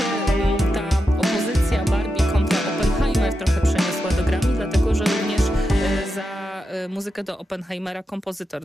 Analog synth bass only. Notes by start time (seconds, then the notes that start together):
0.27 G1
0.43 G1
0.91 D2
1.07 D2
1.55 D2
1.71 D2
2.19 D2
2.35 D2
2.83 D1
2.99 D1
3.47 D2
3.63 D2
4.10 D2
4.26 D2
4.74 D2
4.90 D2
5.38 C2
5.54 D1
5.70 G1